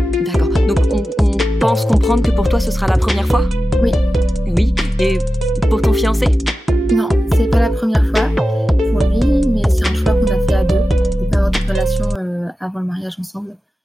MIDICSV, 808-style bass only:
0, 0, Header, 1, 2, 480
1, 0, Start_track
1, 0, Tempo, 422535
1, 630, Time_signature, 4, 2, 24, 8
1, 13809, End_track
2, 0, Start_track
2, 0, Title_t, "808-style bass"
2, 0, Program_c, 0, 38
2, 0, Note_on_c, 0, 33, 109
2, 141, Note_off_c, 0, 33, 0
2, 391, Note_on_c, 0, 33, 107
2, 621, Note_off_c, 0, 33, 0
2, 630, Note_on_c, 0, 33, 114
2, 860, Note_off_c, 0, 33, 0
2, 869, Note_on_c, 0, 33, 105
2, 1100, Note_off_c, 0, 33, 0
2, 1350, Note_on_c, 0, 33, 102
2, 1811, Note_off_c, 0, 33, 0
2, 1830, Note_on_c, 0, 45, 105
2, 2176, Note_off_c, 0, 45, 0
2, 2190, Note_on_c, 0, 33, 104
2, 2536, Note_off_c, 0, 33, 0
2, 2550, Note_on_c, 0, 26, 113
2, 2780, Note_off_c, 0, 26, 0
2, 2789, Note_on_c, 0, 26, 107
2, 3251, Note_off_c, 0, 26, 0
2, 3271, Note_on_c, 0, 38, 102
2, 3731, Note_off_c, 0, 38, 0
2, 3751, Note_on_c, 0, 26, 108
2, 3990, Note_on_c, 0, 28, 97
2, 4007, Note_off_c, 0, 26, 0
2, 4110, Note_on_c, 0, 26, 103
2, 4127, Note_off_c, 0, 28, 0
2, 4224, Note_off_c, 0, 26, 0
2, 4231, Note_on_c, 0, 26, 110
2, 4461, Note_off_c, 0, 26, 0
2, 4470, Note_on_c, 0, 26, 111
2, 4701, Note_off_c, 0, 26, 0
2, 4710, Note_on_c, 0, 26, 102
2, 5171, Note_off_c, 0, 26, 0
2, 5191, Note_on_c, 0, 26, 99
2, 6345, Note_off_c, 0, 26, 0
2, 6390, Note_on_c, 0, 33, 111
2, 6621, Note_off_c, 0, 33, 0
2, 6630, Note_on_c, 0, 33, 104
2, 7091, Note_off_c, 0, 33, 0
2, 7111, Note_on_c, 0, 33, 101
2, 7341, Note_off_c, 0, 33, 0
2, 7591, Note_on_c, 0, 33, 105
2, 7821, Note_off_c, 0, 33, 0
2, 8071, Note_on_c, 0, 33, 102
2, 8301, Note_off_c, 0, 33, 0
2, 8310, Note_on_c, 0, 33, 109
2, 8541, Note_off_c, 0, 33, 0
2, 8549, Note_on_c, 0, 33, 102
2, 8780, Note_off_c, 0, 33, 0
2, 9031, Note_on_c, 0, 33, 99
2, 9491, Note_off_c, 0, 33, 0
2, 9510, Note_on_c, 0, 45, 106
2, 9856, Note_off_c, 0, 45, 0
2, 9870, Note_on_c, 0, 33, 104
2, 10216, Note_off_c, 0, 33, 0
2, 10230, Note_on_c, 0, 26, 112
2, 10461, Note_off_c, 0, 26, 0
2, 10470, Note_on_c, 0, 26, 103
2, 10931, Note_off_c, 0, 26, 0
2, 10951, Note_on_c, 0, 38, 96
2, 11412, Note_off_c, 0, 38, 0
2, 11431, Note_on_c, 0, 26, 106
2, 11670, Note_on_c, 0, 28, 95
2, 11687, Note_off_c, 0, 26, 0
2, 11791, Note_on_c, 0, 26, 100
2, 11808, Note_off_c, 0, 28, 0
2, 11904, Note_off_c, 0, 26, 0
2, 11911, Note_on_c, 0, 26, 107
2, 12141, Note_off_c, 0, 26, 0
2, 12151, Note_on_c, 0, 26, 111
2, 12381, Note_off_c, 0, 26, 0
2, 12390, Note_on_c, 0, 26, 103
2, 12851, Note_off_c, 0, 26, 0
2, 12871, Note_on_c, 0, 26, 101
2, 13809, Note_off_c, 0, 26, 0
2, 13809, End_track
0, 0, End_of_file